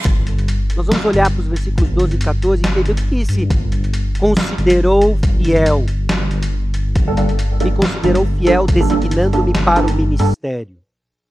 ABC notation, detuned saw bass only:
X:1
M:4/4
L:1/8
Q:"Swing 16ths" 1/4=139
K:Gm
V:1 name="Detuned saw bass" clef=bass
G,,,4 z G,,,3- | G,,, G,,,3 G,,,3 G,, | G,,,4 z G,,,3- | G,,, G,,,3 G,,,4 |
G,,,4 z G,,,3- | G,,, G,,,3 G,,,3 G,, |]